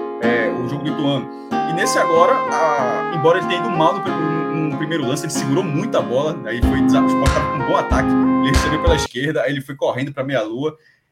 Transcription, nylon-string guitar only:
Already playing: A#3 C#4 F4 G#4
0.22 F2 F3 A#3 C#4 F4 G#4
0.87 A#3 C#4 F4 G#4
1.51 D#3 A#3 C#4 G4
2.15 D#3 A#3 C#4 G4
2.46 A#3 C#4 G4
2.78 D#3 A#3 C#4
3.42 D#3 A#3 C#4 G4
3.74 A#3 C#4 G4
4.06 C#3 F3 G#3 C#4 F4
4.70 F3 G#3 C#4 F4
5.02 G#3 C#4 F4
5.34 C#3 F3 G#3 C#4 F4
5.98 F3 G#3 C#4 F4
6.62 F2 C3 D#3 G#3 C4 F4
7.26 D#3 G#3 C4 F4
7.58 D#3 G#3 C4 F4
7.90 F2 C3 D#3 G#3 C4 F4
8.54 D#3 G#3 C4 F4
8.87 F3 A#3 C#4 G#4

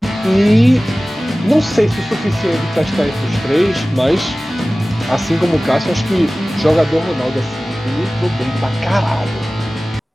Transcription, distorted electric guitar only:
0.02 A2 E3 A3
0.35 A3 E4
0.45 A2 E3
0.75 G2 D3 G3
0.97 D3 A3 D4
1.18 E3 B3
1.29 A2 E3
1.39 A2 E3
1.50 A2 E3
1.60 A2 E3
1.71 A2 E3
1.90 D#3 A#3 D#4
2.22 A2 E3
2.33 A2 E3 A3
2.76 muted distorted electric guitar stroke
2.83 C3 G3 C4
3.04 A2 E3 A3
3.26 A2 E3
3.35 A2 E3 A3
3.67 A3 E4
3.78 A2 E3
4.08 G2 D3 G3
4.28 D3 A3 D4
4.49 E3 B3
4.61 A2 E3
4.71 A2 E3
4.81 A2 E3
4.92 A2 E3
5.02 G3 D4 G4
5.22 A2 E3 A3
5.43 G2 D3
5.53 C3 G3
5.64 A3 E4 A4
5.85 C3 G3
5.94 A2 E3 A3
6.15 C3 G3
6.25 A2 E3
6.36 C3 G3
6.47 G2 D3
6.57 A2 E3
6.66 A2 E3 A3

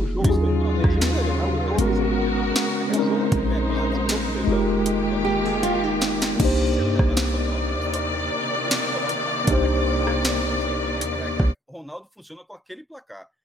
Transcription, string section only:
0.24 C#3 F#3 G#3 F4
1.79 B3 F#4 A#4
2.94 G#3 D#4 C5
4.47 D#3 A#3 G4
6.40 C3 D#3 A#3 D5

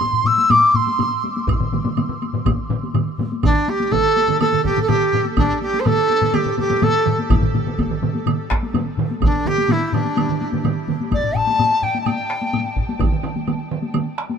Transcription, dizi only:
Already playing: C6
0.26 E6
0.51 D6
0.75 C6
3.44 D4
3.69 G4
3.92 A4
4.40 A4
4.64 G4
4.82 A4
4.88 G4
5.37 D4
5.62 G4
5.80 C5
5.86 A4
6.34 G4
6.59 G4
6.83 A4
9.24 D4
9.47 G4
9.71 E4
9.87 E4
9.93 D4
11.14 D5
11.36 A5
11.83 G5
12.01 A5
12.06 G5

